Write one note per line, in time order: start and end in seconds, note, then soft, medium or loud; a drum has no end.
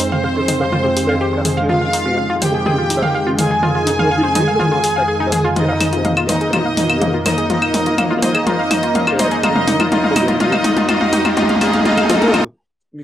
0.00 12.45 F2 medium
0.00 12.45 D#3 medium
0.00 5.55 G#3 medium
0.00 1.60 C4 loud
0.00 0.03 D#4 medium
0.00 1.60 C5 loud
0.12 0.16 F5 loud
0.12 mid tom soft
0.24 0.30 F5 medium
0.36 0.40 C5 medium
0.48 0.54 D#4 medium
0.48 open hi-hat loud
0.48 mid tom medium
0.61 0.64 F5 medium
0.72 0.78 F4 loud
0.72 mid tom medium
0.85 0.93 F4 medium
0.97 1.00 G4 medium
0.97 open hi-hat loud
1.09 1.12 F5 loud
1.21 1.27 G4 loud
1.33 1.36 C5 medium
1.45 1.51 G#4 medium
1.45 open hi-hat loud
1.45 mid tom medium
1.57 1.63 F5 loud
1.69 2.32 F4 loud
1.69 1.75 F4 loud
1.69 2.32 F5 loud
1.69 mid tom medium
1.81 1.87 F5 medium
1.93 1.97 D#4 medium
1.93 open hi-hat loud
2.06 2.11 F4 medium
2.18 2.23 F5 medium
2.30 2.36 F4 loud
2.42 3.29 G4 loud
2.42 2.45 C5 medium
2.42 3.29 G5 loud
2.42 open hi-hat loud
2.42 mid tom medium
2.54 2.63 G#4 medium
2.66 2.72 G#4 loud
2.66 mid tom medium
2.78 2.87 F4 medium
2.90 2.94 D#4 medium
2.90 open hi-hat loud
3.02 3.06 F5 loud
3.02 mid tom medium
3.15 3.20 F5 medium
3.27 3.30 F4 loud
3.39 5.47 G#4 loud
3.39 3.47 F5 medium
3.39 5.47 G#5 loud
3.39 open hi-hat loud
3.39 mid tom medium
3.51 3.59 G#4 medium
3.63 3.69 F4 loud
3.63 mid tom medium
3.75 3.84 F4 medium
3.87 3.91 D#4 medium
3.87 open hi-hat loud
3.99 4.03 F5 loud
3.99 mid tom medium
4.11 4.17 F5 medium
4.23 4.27 C5 medium
4.35 4.41 D#4 medium
4.35 open hi-hat loud
4.35 mid tom medium
4.48 4.51 F5 medium
4.60 4.65 F4 loud
4.60 mid tom medium
4.72 4.80 F4 medium
4.84 4.90 G#4 medium
4.84 open hi-hat loud
4.96 5.02 F5 medium
5.08 5.17 G#4 medium
5.20 5.29 D#4 loud
5.32 5.38 G#4 loud
5.32 open hi-hat loud
5.32 mid tom medium
5.44 5.50 F4 loud
5.56 12.45 A#3 medium
5.56 6.19 D#4 medium
5.56 5.62 F4 medium
5.56 6.19 D#5 loud
5.56 closed hi-hat soft
5.56 mid tom medium
5.56 riser medium
5.69 5.74 F5 medium
5.81 5.84 D#4 medium
5.81 open hi-hat loud
5.81 mid tom medium
5.81 claves medium
5.93 5.98 F4 medium
5.93 closed hi-hat soft
6.05 6.11 F5 medium
6.05 closed hi-hat soft
6.05 mid tom medium
6.17 6.23 F4 loud
6.17 claves medium
6.29 6.51 D#4 medium
6.29 6.32 C5 medium
6.29 6.51 D#5 medium
6.29 open hi-hat loud
6.29 mid tom medium
6.41 6.50 G#4 medium
6.41 closed hi-hat soft
6.53 7.16 D#4 medium
6.53 6.59 F4 loud
6.53 7.16 D#5 loud
6.53 closed hi-hat soft
6.53 mid tom medium
6.53 claves medium
6.65 6.71 F5 medium
6.77 6.81 D#4 medium
6.77 open hi-hat loud
6.77 mid tom medium
6.89 6.95 F4 medium
6.89 closed hi-hat soft
6.89 claves medium
7.01 7.07 F5 medium
7.01 closed hi-hat soft
7.01 mid tom medium
7.14 7.19 F4 medium
7.26 7.48 D#4 medium
7.26 7.29 C5 medium
7.26 7.48 D#5 medium
7.26 open hi-hat loud
7.26 mid tom medium
7.26 claves medium
7.38 7.46 G#4 medium
7.38 closed hi-hat soft
7.50 8.13 D#4 loud
7.50 7.56 F4 loud
7.50 8.13 D#5 loud
7.50 closed hi-hat soft
7.50 mid tom medium
7.62 7.68 F5 medium
7.62 claves medium
7.74 7.78 D#4 medium
7.74 open hi-hat loud
7.74 mid tom medium
7.86 7.92 F4 medium
7.86 closed hi-hat soft
7.98 8.04 F5 medium
7.98 closed hi-hat soft
7.98 mid tom medium
7.98 claves medium
8.11 8.16 F4 loud
8.22 8.45 D#4 loud
8.22 8.26 C5 medium
8.22 8.45 D#5 medium
8.22 open hi-hat loud
8.22 mid tom medium
8.35 8.43 G#4 medium
8.35 closed hi-hat soft
8.35 claves medium
8.47 9.10 D#4 loud
8.47 8.53 F4 loud
8.47 9.10 D#5 loud
8.47 closed hi-hat soft
8.47 mid tom medium
8.59 8.65 F5 medium
8.71 8.74 D#4 medium
8.71 open hi-hat loud
8.71 mid tom medium
8.71 claves medium
8.83 8.89 F4 medium
8.83 closed hi-hat soft
8.95 9.01 F5 medium
8.95 closed hi-hat soft
8.95 mid tom medium
9.07 9.13 F4 loud
9.07 claves medium
9.19 9.41 D#4 medium
9.19 9.23 C5 medium
9.19 9.42 D#5 medium
9.19 open hi-hat loud
9.19 mid tom medium
9.31 9.40 G#4 medium
9.31 closed hi-hat soft
9.43 9.90 D#4 loud
9.43 9.49 F4 loud
9.43 9.90 D#5 loud
9.43 closed hi-hat soft
9.43 mid tom medium
9.43 claves medium
9.56 9.61 F5 medium
9.56 mid tom medium
9.68 9.71 D#4 medium
9.68 open hi-hat loud
9.68 mid tom medium
9.80 9.86 F4 medium
9.80 closed hi-hat soft
9.80 mid tom medium
9.80 claves medium
9.92 10.38 D#4 loud
9.92 9.98 F4 loud
9.92 10.38 D#5 loud
9.92 closed hi-hat soft
9.92 mid tom loud
10.04 10.10 F5 medium
10.04 mid tom medium
10.16 10.20 D#4 medium
10.16 open hi-hat loud
10.16 mid tom loud
10.16 claves medium
10.28 10.34 F4 medium
10.28 closed hi-hat soft
10.28 mid tom medium
10.40 10.87 D#4 loud
10.40 10.46 F4 loud
10.40 10.87 D#5 loud
10.40 closed hi-hat soft
10.40 mid tom medium
10.52 10.58 F5 medium
10.52 mid tom medium
10.52 claves medium
10.64 10.68 D#4 medium
10.64 open hi-hat loud
10.64 mid tom loud
10.77 10.82 F4 medium
10.77 closed hi-hat soft
10.77 mid tom medium
10.89 10.94 F4 loud
10.89 11.35 D#5 loud
10.89 closed hi-hat soft
10.89 mid tom loud
10.89 claves medium
11.01 11.07 F5 medium
11.01 mid tom medium
11.13 11.16 D#4 medium
11.13 open hi-hat loud
11.13 mid tom loud
11.25 11.31 F4 medium
11.25 closed hi-hat soft
11.25 mid tom medium
11.25 claves medium
11.37 11.59 D#4 loud
11.37 11.43 F4 loud
11.37 11.59 D#5 loud
11.37 closed hi-hat soft
11.37 mid tom loud
11.43 mid tom medium
11.49 11.55 F5 medium
11.49 closed hi-hat soft
11.49 mid tom medium
11.55 mid tom medium
11.61 11.84 D#4 loud
11.61 11.67 F4 loud
11.61 11.83 D#5 loud
11.61 open hi-hat loud
11.61 mid tom loud
11.61 claves medium
11.67 mid tom medium
11.73 11.79 F5 medium
11.73 closed hi-hat soft
11.73 mid tom medium
11.79 mid tom medium
11.85 12.08 D#4 loud
11.85 11.91 F4 loud
11.85 12.08 D#5 loud
11.85 closed hi-hat soft
11.85 mid tom loud
11.91 mid tom loud
11.98 12.03 F5 medium
11.98 closed hi-hat soft
11.98 mid tom medium
11.98 claves medium
12.04 mid tom medium
12.10 12.32 D#4 loud
12.10 12.15 F4 loud
12.10 12.32 D#5 loud
12.10 open hi-hat loud
12.10 mid tom loud
12.16 mid tom medium
12.22 12.27 F5 medium
12.22 closed hi-hat soft
12.22 mid tom medium
12.28 mid tom medium
12.34 12.45 D#4 loud
12.34 12.40 F4 loud
12.34 12.45 D#5 loud
12.34 closed hi-hat soft
12.34 mid tom loud
12.34 claves medium
12.40 mid tom medium